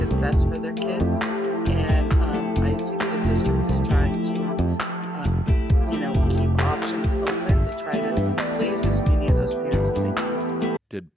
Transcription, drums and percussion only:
0.11 closed hi-hat
0.32 kick, closed hi-hat
0.55 closed hi-hat
0.77 closed hi-hat
1.00 closed hi-hat
1.22 clap, closed hi-hat
1.45 closed hi-hat
1.66 closed hi-hat
1.90 kick, closed hi-hat
2.11 kick, clap, closed hi-hat
2.35 closed hi-hat
2.56 closed hi-hat
2.79 closed hi-hat
3.01 clap, closed hi-hat
3.24 closed hi-hat
3.46 closed hi-hat
3.69 closed hi-hat
3.91 kick, closed hi-hat
4.14 closed hi-hat
4.35 closed hi-hat
4.59 closed hi-hat
4.80 clap, closed hi-hat
5.03 closed hi-hat
5.25 closed hi-hat
5.48 kick, closed hi-hat
5.70 kick, closed hi-hat
5.93 closed hi-hat
6.14 kick, closed hi-hat
6.38 closed hi-hat
6.59 clap, closed hi-hat
6.83 clap, closed hi-hat
7.04 kick, closed hi-hat
7.27 clap, closed hi-hat
7.49 kick, closed hi-hat, cabasa
7.72 closed hi-hat, cabasa
7.94 closed hi-hat
8.17 closed hi-hat, cabasa
8.39 clap, closed hi-hat, cabasa
8.62 closed hi-hat, cabasa
8.83 closed hi-hat
9.06 kick, closed hi-hat, cabasa
9.28 kick, closed hi-hat, cabasa
9.51 closed hi-hat, cabasa
9.73 closed hi-hat
9.96 closed hi-hat, cabasa
10.17 clap, closed hi-hat, cabasa
10.40 closed hi-hat, cabasa
10.62 closed hi-hat

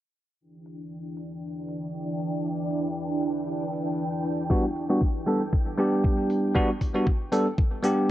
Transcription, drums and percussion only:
0.66 open hi-hat
1.17 open hi-hat
1.68 open hi-hat
2.20 open hi-hat
2.71 open hi-hat
3.22 open hi-hat
3.73 open hi-hat
4.25 open hi-hat
4.50 kick
4.76 open hi-hat
5.01 kick
5.27 open hi-hat
5.53 kick
5.78 open hi-hat
6.04 kick
6.30 open hi-hat
6.55 kick
6.81 kick, open hi-hat
7.07 kick
7.32 open hi-hat
7.58 kick
7.84 open hi-hat

